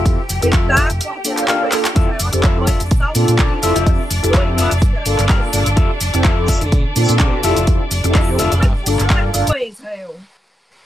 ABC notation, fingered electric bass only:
X:1
M:4/4
L:1/16
Q:"Swing 16ths" 1/4=126
K:F
V:1 name="Fingered electric bass" clef=bass
F,, z F,,, F,,, F,,2 F,,, F,,, z8 | F,, z F,,, F,,, F,,2 F,,, F,,, B,,, z B,, B,, B,,, z F,,, F,,, | F,, z F,,, F,,, F,,2 F,,, F,,, G,, z G,,, G,,, G,, z G,,, G,,, | F,, z F,,, F,,, F,,2 F,,, F,,, B,,, z B,, B,, B,,, z F,,, F,,, |
F,, z F,,, F,,, F,,2 F,,, F,,, G,, z G,,, G,,, G,, z G,,, G,,, |]